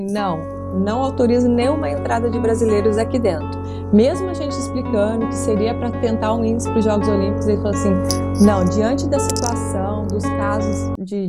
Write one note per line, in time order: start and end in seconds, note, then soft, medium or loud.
0.17 5.17 F#1 medium
0.17 1.61 C#4 medium
0.89 3.08 A4 medium
1.61 2.68 C#4 medium
1.97 4.40 F#4 soft
2.33 4.85 B3 medium
2.68 4.13 C#4 medium
3.40 5.60 A4 medium
4.13 5.21 C#4 medium
4.49 5.56 F#4 medium
4.85 7.96 B3 medium
5.21 10.24 F#1 medium
5.21 5.93 C#4 medium
5.56 8.00 F#4 medium
5.93 7.01 C#4 medium
6.65 8.85 A4 medium
7.01 7.72 C#4 medium
7.73 8.44 C#4 medium
8.09 10.52 F#4 medium
8.44 9.51 C#4 medium
9.16 10.95 A4 medium
9.52 10.23 C#4 medium
10.23 10.95 F#1 medium
10.23 10.95 C#4 medium
10.59 10.95 F#4 medium